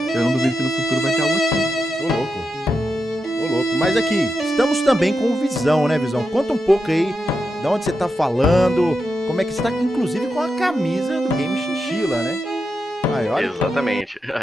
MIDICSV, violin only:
0, 0, Header, 1, 2, 480
1, 0, Start_track
1, 0, Tempo, 1151631
1, 1114, Time_signature, 10, 3, 24, 8
1, 5838, End_track
2, 0, Start_track
2, 0, Title_t, "Violin"
2, 0, Program_c, 0, 40
2, 34, Note_on_c, 0, 76, 88
2, 150, Note_off_c, 0, 76, 0
2, 152, Note_on_c, 0, 76, 98
2, 183, Note_on_c, 0, 77, 82
2, 189, Note_off_c, 0, 76, 0
2, 211, Note_on_c, 0, 76, 115
2, 217, Note_off_c, 0, 77, 0
2, 873, Note_on_c, 0, 68, 87
2, 880, Note_off_c, 0, 76, 0
2, 1115, Note_on_c, 0, 69, 92
2, 1121, Note_off_c, 0, 68, 0
2, 1352, Note_on_c, 0, 76, 104
2, 1359, Note_off_c, 0, 69, 0
2, 1832, Note_on_c, 0, 74, 99
2, 1838, Note_off_c, 0, 76, 0
2, 2079, Note_on_c, 0, 72, 84
2, 2085, Note_off_c, 0, 74, 0
2, 2289, Note_off_c, 0, 72, 0
2, 2289, Note_on_c, 0, 72, 62
2, 2318, Note_on_c, 0, 71, 82
2, 2324, Note_off_c, 0, 72, 0
2, 2556, Note_off_c, 0, 71, 0
2, 2559, Note_on_c, 0, 69, 87
2, 2584, Note_on_c, 0, 68, 74
2, 2590, Note_off_c, 0, 69, 0
2, 2611, Note_on_c, 0, 69, 89
2, 2618, Note_off_c, 0, 68, 0
2, 2792, Note_on_c, 0, 68, 83
2, 2798, Note_off_c, 0, 69, 0
2, 3271, Note_on_c, 0, 69, 80
2, 3277, Note_off_c, 0, 68, 0
2, 3479, Note_off_c, 0, 69, 0
2, 3482, Note_on_c, 0, 72, 64
2, 3510, Note_on_c, 0, 71, 91
2, 3516, Note_off_c, 0, 72, 0
2, 3749, Note_on_c, 0, 69, 87
2, 3756, Note_off_c, 0, 71, 0
2, 3991, Note_on_c, 0, 71, 80
2, 3998, Note_off_c, 0, 69, 0
2, 4107, Note_off_c, 0, 71, 0
2, 4110, Note_on_c, 0, 69, 75
2, 4234, Note_on_c, 0, 71, 84
2, 4240, Note_off_c, 0, 69, 0
2, 4263, Note_on_c, 0, 72, 64
2, 4269, Note_off_c, 0, 71, 0
2, 4294, Note_on_c, 0, 71, 81
2, 4300, Note_off_c, 0, 72, 0
2, 4471, Note_off_c, 0, 71, 0
2, 4473, Note_on_c, 0, 72, 81
2, 4717, Note_on_c, 0, 74, 81
2, 4724, Note_off_c, 0, 72, 0
2, 4957, Note_on_c, 0, 76, 91
2, 4963, Note_off_c, 0, 74, 0
2, 5192, Note_off_c, 0, 76, 0
2, 5194, Note_on_c, 0, 68, 78
2, 5436, Note_on_c, 0, 69, 83
2, 5443, Note_off_c, 0, 68, 0
2, 5525, Note_on_c, 0, 71, 70
2, 5531, Note_off_c, 0, 69, 0
2, 5558, Note_on_c, 0, 69, 69
2, 5564, Note_off_c, 0, 71, 0
2, 5594, Note_on_c, 0, 68, 62
2, 5601, Note_off_c, 0, 69, 0
2, 5632, Note_on_c, 0, 69, 67
2, 5638, Note_off_c, 0, 68, 0
2, 5674, Note_on_c, 0, 71, 89
2, 5681, Note_off_c, 0, 69, 0
2, 5838, Note_off_c, 0, 71, 0
2, 5838, End_track
0, 0, End_of_file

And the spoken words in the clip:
Eu não duvido que no futuro vai ter algo assim. Ô, louco. Ô, louco. Mas aqui, estamos também com Visão, né, Visão? Conta um pouco aí de onde você tá falando, como é que você tá, inclusive com a camisa do Game Chinchila, né? Aí, olha. Exatamente.